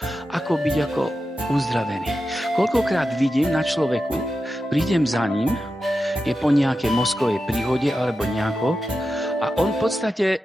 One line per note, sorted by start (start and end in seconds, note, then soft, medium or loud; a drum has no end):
0.01 2.70 F2 medium
0.01 0.35 A4 medium
0.01 0.35 C5 medium
0.01 0.36 F5 medium
0.01 bombo low medium
0.01 shaker medium
0.35 0.53 A4 medium
0.35 0.53 C5 medium
0.35 0.80 D5 loud
0.35 0.52 F5 medium
0.53 0.70 C5 soft
0.53 0.70 F5 soft
0.69 1.36 A3 soft
0.69 1.36 C4 soft
0.69 1.36 F4 soft
0.69 1.03 A4 medium
0.69 1.04 C5 medium
0.69 1.04 F5 medium
0.69 bombo low medium
0.69 shaker medium
0.80 0.89 D5 medium
0.87 1.40 C5 medium
1.04 1.21 A4 medium
1.04 1.22 C5 medium
1.04 1.20 F5 medium
1.21 1.37 C5 soft
1.21 1.38 F5 soft
1.38 2.04 A3 soft
1.38 2.04 C4 soft
1.38 2.05 F4 soft
1.38 1.71 A4 medium
1.38 1.72 C5 medium
1.38 1.72 F5 medium
1.38 2.06 A5 medium
1.38 bombo low medium
1.38 shaker medium
1.72 1.89 A4 medium
1.72 1.89 C5 medium
1.72 1.88 F5 medium
1.89 2.05 C5 soft
1.89 2.06 F5 soft
2.06 2.72 A3 soft
2.06 2.73 C4 soft
2.06 2.73 F4 soft
2.06 2.39 A4 medium
2.06 2.40 C5 medium
2.06 2.38 F5 medium
2.06 2.40 F5 medium
2.06 bombo low medium
2.06 shaker medium
2.40 2.57 A4 medium
2.40 2.57 C5 medium
2.40 2.73 F5 medium
2.40 2.56 F5 medium
2.57 2.74 C5 soft
2.57 2.74 F5 soft
2.74 5.44 C3 medium
2.74 3.08 E4 medium
2.74 3.09 G4 medium
2.74 3.08 C5 medium
2.74 2.90 E5 medium
2.74 3.09 E5 medium
2.74 3.09 C6 medium
2.74 bombo low medium
2.74 shaker medium
2.92 3.40 E5 medium
3.09 3.26 E4 medium
3.09 3.26 C5 medium
3.09 3.26 E5 medium
3.09 3.24 C6 medium
3.26 3.42 E4 soft
3.26 3.43 E5 soft
3.26 3.43 C6 medium
3.43 4.09 G3 soft
3.43 4.09 C4 soft
3.43 3.76 E4 medium
3.43 4.09 E4 soft
3.43 3.77 G4 medium
3.43 3.75 C5 medium
3.43 4.07 D5 medium
3.43 3.77 E5 medium
3.43 3.77 C6 medium
3.43 bombo low medium
3.43 shaker medium
3.77 3.94 E4 medium
3.77 3.94 C5 soft
3.77 3.94 E5 medium
3.77 3.93 C6 medium
3.95 4.11 E4 soft
3.95 4.11 E5 soft
3.95 4.11 C6 medium
4.11 4.77 G3 soft
4.11 4.78 C4 soft
4.11 4.45 E4 medium
4.11 4.78 E4 soft
4.11 4.45 G4 medium
4.11 4.19 C5 medium
4.11 4.45 C5 medium
4.11 4.45 E5 medium
4.11 4.46 C6 medium
4.11 bombo low medium
4.11 shaker medium
4.18 4.27 D5 medium
4.26 5.14 C5 medium
4.46 4.62 E4 medium
4.46 4.63 C5 medium
4.46 4.62 E5 medium
4.46 4.61 C6 medium
4.62 4.78 E4 soft
4.62 4.79 E5 soft
4.62 4.79 C6 soft
4.79 5.45 G3 soft
4.79 5.46 C4 soft
4.79 5.12 E4 medium
4.79 5.46 E4 medium
4.79 5.13 G4 medium
4.79 5.11 C5 medium
4.79 5.12 E5 medium
4.79 5.13 C6 medium
4.79 bombo low medium
4.79 shaker medium
5.12 5.30 E4 medium
5.12 5.30 C5 medium
5.12 5.29 E5 medium
5.12 5.29 C6 medium
5.12 bombo rim medium
5.30 5.46 E4 medium
5.30 5.47 E5 medium
5.30 5.47 C6 medium
5.46 8.17 G2 medium
5.46 5.81 G4 medium
5.46 5.80 B4 medium
5.46 5.80 D5 medium
5.46 5.79 G5 medium
5.46 5.80 B5 medium
5.46 bombo low medium
5.46 shaker medium
5.80 5.98 B4 medium
5.80 5.97 D5 medium
5.80 6.23 D5 medium
5.80 5.98 G5 medium
5.80 5.96 B5 medium
5.97 6.15 B4 soft
5.97 6.14 D5 soft
5.97 6.15 B5 soft
6.15 6.82 G3 soft
6.15 6.82 B3 soft
6.15 6.82 D4 medium
6.15 6.50 G4 medium
6.15 6.48 B4 medium
6.15 6.48 D5 medium
6.15 6.47 G5 medium
6.15 6.49 B5 medium
6.15 bombo low medium
6.15 shaker medium
6.25 6.35 D5 medium
6.34 6.84 B4 medium
6.49 6.66 B4 medium
6.49 6.65 D5 medium
6.49 6.66 G5 medium
6.49 6.65 B5 medium
6.66 6.82 B4 soft
6.66 6.83 D5 soft
6.66 6.83 B5 medium
6.83 7.50 G3 soft
6.83 7.51 B3 soft
6.83 7.51 D4 soft
6.83 7.18 G4 medium
6.83 7.17 B4 medium
6.83 7.17 D5 medium
6.83 7.16 G5 medium
6.83 7.18 B5 medium
6.83 7.16 B5 loud
6.83 bombo low medium
6.83 shaker medium
7.18 7.35 B4 medium
7.18 7.34 D5 medium
7.18 7.35 G5 medium
7.18 7.54 A5 medium
7.18 7.33 B5 medium
7.35 7.51 B4 soft
7.35 7.51 D5 soft
7.35 7.51 B5 soft
7.51 8.19 G3 soft
7.51 8.19 B3 soft
7.51 8.19 D4 medium
7.51 7.86 G4 medium
7.51 7.86 B4 medium
7.51 7.86 D5 medium
7.51 7.85 G5 medium
7.51 7.86 G5 medium
7.51 7.86 B5 medium
7.51 bombo low medium
7.51 shaker loud
7.86 8.03 B4 medium
7.86 8.02 D5 medium
7.86 8.21 G5 medium
7.86 8.03 G5 medium
7.86 8.01 B5 medium
8.03 8.20 B4 soft
8.03 8.20 D5 medium
8.03 8.20 B5 medium
8.20 10.09 A2 medium
8.20 8.53 E4 medium
8.20 8.54 A4 medium
8.20 8.54 C5 medium
8.20 8.53 E5 medium
8.20 8.36 E5 medium
8.20 8.54 A5 medium
8.20 bombo low medium
8.20 shaker medium
8.36 8.81 E5 medium
8.54 8.71 E4 medium
8.54 8.71 A4 medium
8.54 8.71 E5 medium
8.54 8.70 A5 medium
8.72 8.88 E4 soft
8.72 8.88 A4 soft
8.72 8.88 A5 medium
8.81 8.90 E5 medium
8.88 9.55 A3 soft
8.88 9.55 C4 soft
8.88 9.21 E4 medium
8.88 9.55 E4 soft
8.88 9.22 A4 medium
8.88 9.23 C5 medium
8.88 9.55 D5 medium
8.88 9.21 E5 medium
8.88 9.22 A5 medium
8.88 bombo low medium
8.88 shaker medium
9.22 9.40 E4 medium
9.22 9.39 A4 medium
9.22 9.39 E5 soft
9.22 9.38 A5 medium
9.39 9.56 E4 soft
9.39 9.56 A4 soft
9.39 9.57 A5 soft
9.56 10.09 A3 soft
9.56 10.09 C4 soft
9.56 9.90 E4 medium
9.56 10.09 E4 soft
9.56 9.90 A4 medium
9.56 9.66 C5 medium
9.56 9.91 C5 medium
9.56 9.89 E5 medium
9.56 9.91 A5 medium
9.56 bombo low medium
9.56 shaker medium
9.64 9.72 D5 medium
9.71 9.98 C5 medium
9.90 10.08 E4 medium
9.90 10.07 A4 medium
9.90 10.07 E5 medium
9.90 10.06 A5 medium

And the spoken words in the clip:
ako byť ako uzdravený. Koľkokrát vidím na človeku, prídem za ním je po nejakej mozkovej príhode alebo nejako. A on v podstate,